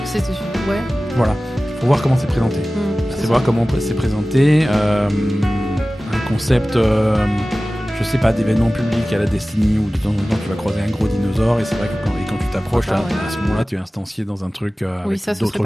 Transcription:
Already playing: B1 F#3 B3 D4 F#4 A4
0.06 shaker
0.19 D4, kick, ride, shaker
0.41 muted fretless electric bass stroke, snare, high conga, shaker
0.54 F#1 E4, snare, hi-hat pedal, ride, low conga, shaker
0.76 high conga, shaker
0.89 F#3 B3 D4 F4, kick, ride, high conga, low conga, shaker
0.97 F#4
1.10 C4, ride, shaker
1.24 A1 B3, kick, ride, shaker
1.46 shaker
1.57 D4, kick, ride, shaker
1.81 snare, ride, high conga, shaker
1.93 D#2, snare, hi-hat pedal, ride, shaker
2.16 shaker
2.28 E2 G3 B3 D4 F#4 A4, kick, ride, low conga, shaker
2.49 A3, ride, shaker
2.63 ride, shaker
2.84 shaker
2.98 kick, ride, shaker
3.20 muted fretless electric bass stroke, snare, high conga, shaker
3.34 B1, snare, hi-hat pedal, ride, low conga, shaker
3.55 high conga, shaker
3.69 G3 D4 F#4 A4, kick, ride, high conga, low conga, shaker
3.90 ride, shaker
4.04 A1, kick, ride, shaker
4.25 shaker
4.37 ride, shaker
4.60 snare, ride, high conga, shaker
4.73 G1, snare, hi-hat pedal, ride, shaker
4.95 shaker
5.08 F#3 C#4 E4 A4, ride, low conga, shaker
5.29 muted fretless electric bass stroke, ride, shaker
5.42 F#1 F#3 C#4 E4 F#4, kick, ride, shaker
5.64 shaker
5.77 C#4, kick, ride, shaker
5.99 muted fretless electric bass stroke, snare, high conga, shaker
6.13 C#2 E4, snare, hi-hat pedal, ride, low conga, shaker
6.33 high conga, shaker
6.47 F#3 C#4 E4 B4, kick, ride, high conga, low conga, shaker
6.69 C4, ride, shaker
6.83 B1 C#4, kick, ride, shaker
7.04 shaker
7.15 F#4, kick, ride, shaker
7.38 snare, ride, high conga, shaker
7.51 A1, snare, hi-hat pedal, ride, shaker
7.75 shaker
7.88 E4, ride, low conga, shaker
8.08 ride, shaker
8.22 A1 G3 C4 D4 B4, kick, ride, shaker
8.43 shaker
8.56 kick, ride, shaker
8.78 muted fretless electric bass stroke, snare, ride, high conga, shaker
8.92 E2, snare, hi-hat pedal, ride, low conga, shaker
9.12 high conga, shaker
9.27 kick, ride, high conga, low conga, shaker
9.47 ride, shaker
9.61 D2, kick, ride, shaker
9.82 shaker
9.95 kick, ride, shaker
10.18 snare, ride, high conga, shaker
10.31 E2 B4, snare, hi-hat pedal, ride, shaker
10.53 C5, shaker
10.66 D5, ride, low conga, shaker
10.87 B4, ride, shaker
11.01 B1 F#3 B3 D4 A4, kick, ride, shaker
11.22 shaker
11.35 D4, kick, ride, shaker
11.58 snare, high conga, shaker
11.71 F#1, snare, hi-hat pedal, ride, low conga, shaker
11.92 high conga, shaker
12.05 F#3 B3 D4 E4 F#4, kick, ride, high conga, low conga, shaker
12.27 ride, shaker
12.41 F#1, kick, ride, shaker
12.62 shaker
12.73 kick, ride, shaker
12.97 snare, ride, high conga, shaker
13.10 D#2 E4, snare, hi-hat pedal, ride, shaker
13.33 shaker
13.45 E2 G3 D4 F#4 G#4, kick, ride, low conga, shaker
13.53 A4

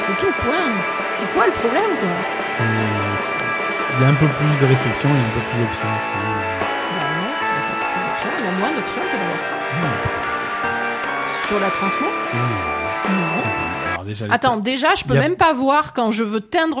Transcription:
Already playing: D1 D2 D3 E4 D6
0.02 A3
0.07 D2 A2 E4
0.11 D2 A3
0.15 D1 A2 A3 E4, kick
0.19 D2 A2, snare
0.24 A3 E4
0.29 D2 A2 E4
0.34 D2 A3
0.38 A2 A3 E4, snare
0.45 D2 A2 E4
0.49 A2 A3
0.53 D2 A3 E4
0.58 D1 D2, snare
0.62 A2 A3 E4
0.68 D2 A2 A3 E4
0.75 D2 A2 E4
0.79 A3, snare
0.84 D2 A2 A3 E4
0.92 D2 A2 A3 E4
0.98 D1 D2 A2 A3 E4, snare
1.07 D2 A2 A3 E4
1.15 D2 A2 A3 E4
1.19 snare
1.23 D2 A2 A3 E4
1.31 D2 A2 A3 E4
1.38 G1 D2 A2 D3 A3 E4, snare
1.47 D2 A2 A3 E4
1.54 D2 A2 A3 E4
1.59 D2 A2 A3 E4, snare
1.70 D2 A2 A3 E4
1.78 D1 D2 A2 A3 E4, kick, snare
1.86 D2 A2 A3 E4
1.93 D2 A2 A3 E4
1.99 D2 A2 A3 E4, snare
2.09 D2 A2 A3 E4
2.17 D1 D2 A2 D3 A3 E4 G5, snare
2.24 D2 A2 A3 E4
2.32 D2 A2 A3 E4
2.39 D2 A2 A3 E4, snare
2.47 D2 A2 A3 E4
2.54 D2 A2 A3 E4 A5
2.59 B1 D2, snare
2.63 A2 A3 E4
2.71 D2 A2 A3 E4
2.77 D2 A2 A3 E4, snare
2.84 D2 A2 A3 E4
2.93 D2 A2 A3 E4 D6
2.99 B1 D2 A2 D3 A3 E4, snare
3.08 D2 A2 A3 E4
3.15 D2 A2 A3 E4
3.20 D2, snare
3.24 A2 A3 E4
3.32 D2 A2 A3 E4
3.39 D1 D2 A2 A3 E4, kick, snare
3.46 D2 A2 A3 E4
3.55 D2 A2 A3 E4
3.60 D2 A2 A3 E4, snare
3.70 D2 A2 A3 E4, snare
3.77 D1 D2 A2 A3 E4, snare
3.84 D2 A2 A3 E4
3.90 D2 A2 A3, snare
3.94 E4
4.00 D2 A2 A3 E4, snare
4.07 D2 A2 A3 E4, snare
4.15 D2 A2 A3 E4
4.20 A1 D2 A3 E4, snare
4.24 A2
4.30 D2 A2 A3 E4, snare
4.37 D2 A2 A3 E4, snare
4.46 D2 A2 A3 E4
4.50 D2 A3, snare
4.55 A2 E4
4.59 G#1 D2 A2 D3 A3 E4 G5, snare
4.69 D2 A2 A3 E4, snare
4.76 D2 A2 A3 E4
4.81 D2 A3 E4, snare
4.86 A2
4.91 D2 A2 A3 E4, snare
4.99 A1 A2 E3 A3 C#4 E4 A4 A5, kick, crash
5.39 A1 A3 C#4 E4 A4
5.79 A1 A2 E3 A3 C#4 E4 A4 A5, open hi-hat
6.00 A3 C#4 E4 A4
6.20 A3, muted overdriven electric guitar stroke
6.39 A3 C#4 E4 A4
6.60 A1 C#4 B5, snare, open hi-hat
7.00 A3 C#4 E4 A4, kick
7.22 snare
7.40 A2 E3 A3 C#4 E4 A4 A5, open hi-hat
7.60 A3 C#4 E4 A4
7.81 A1 A3 C#4 E4 A4, kick
8.00 A3 C#4 E4 A4
8.20 A#1 G2 D3 G3 A#3 D4 G4 A#5, kick, open hi-hat
8.60 A#1 G3 A#3 D4 G4 G5
9.01 A#1 G2 D3 G3 A#3 D4 G4, open hi-hat
9.21 G3 A#3 D4 G4
9.42 G3 E5, muted overdriven electric guitar stroke
9.61 G3 A#3 D4 G4
9.82 A#1 A#3, snare, open hi-hat
10.22 G3 A#3 D4 G4, kick
10.44 snare
10.62 G2 A#2 D3 G3 A#3 D4 G4, open hi-hat
10.82 G3 A#3 D4 G4
11.02 C#2 G3 A#3 D4 G4 C#6, kick
11.22 G3 A#3 D4 G4
11.43 D1 D2 A2 D3 A3 E4 D6, kick, crash
11.83 D1 A2 D3 A3 E4
12.24 D1 D2 A2 D3 A3 E4 D6, open hi-hat
12.44 D3 A3 E4
12.65 A2, muted overdriven electric guitar stroke
12.84 D3 A3 E4
13.05 D1 D3 E6, snare, open hi-hat
13.45 A2 D3 A3 E4, kick
13.85 D2 A2 D3 A3 E4, open hi-hat
13.90 C#6

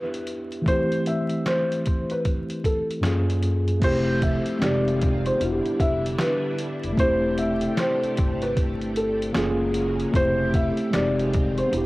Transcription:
Already playing: B3 D4 E4 G4 B4
0.14 closed hi-hat
0.27 closed hi-hat
0.52 closed hi-hat
0.62 E3 A3
0.66 C4 E4 C5, kick, closed hi-hat
0.72 G4
0.92 closed hi-hat
1.06 E5, closed hi-hat
1.29 closed hi-hat
1.46 C5, finger snap, snare, closed hi-hat
1.72 closed hi-hat
1.85 kick, closed hi-hat
2.10 B4, closed hi-hat
2.25 kick, closed hi-hat
2.50 closed hi-hat
2.64 A4, kick, closed hi-hat
2.90 closed hi-hat
3.01 F#2 A#3 C#4, finger snap, snare
3.05 F4 G#4, closed hi-hat
3.30 closed hi-hat
3.43 closed hi-hat
3.68 closed hi-hat
3.80 F1 F3 A3 C4 E4 G4, kick, closed hi-hat, crash
3.84 G4 C5
4.22 E5, kick, closed hi-hat
4.46 closed hi-hat
4.59 F1 D#3 G#3 C4 D#4 F4 D5, finger snap, snare, closed hi-hat
4.64 G4
4.88 closed hi-hat
5.02 kick, closed hi-hat
5.26 C5, closed hi-hat
5.36 B3 D4 E4
5.40 E1 D3 G3 D4 E4, closed hi-hat
5.46 F#4
5.52 G4
5.65 muted upright bass stroke, closed hi-hat
5.80 F1 E5, kick, closed hi-hat
6.06 closed hi-hat
6.19 B4, finger snap, snare, closed hi-hat
6.58 closed hi-hat
6.83 F1, closed hi-hat
6.93 A3 C4
6.98 E1 C3 A3 E4 G4 C5, kick, closed hi-hat
7.03 G4
7.38 E5, closed hi-hat
7.61 closed hi-hat
7.77 C5, finger snap, snare, closed hi-hat
8.02 muted upright bass stroke, closed hi-hat
8.17 G1, kick, closed hi-hat
8.42 B4, closed hi-hat
8.57 kick, closed hi-hat
8.82 closed hi-hat
8.96 A4, closed hi-hat
9.22 closed hi-hat
9.33 F#1 C#3 F#3 G#3 A#3 C#4 F4, finger snap, snare, closed hi-hat
9.38 G#4
9.74 closed hi-hat
10.00 closed hi-hat
10.12 F1 A3 C4 E4 G4 C5, kick, closed hi-hat
10.17 G4
10.54 E5, kick, closed hi-hat
10.77 closed hi-hat
10.91 F1 D#3 G#3 C4 D#4 F4 D5, finger snap, snare, closed hi-hat
10.96 G4
11.19 closed hi-hat
11.34 kick, closed hi-hat
11.58 C5, closed hi-hat
11.67 B3 D4
11.72 E1 D3 G3 D4 E4, closed hi-hat
11.78 G4

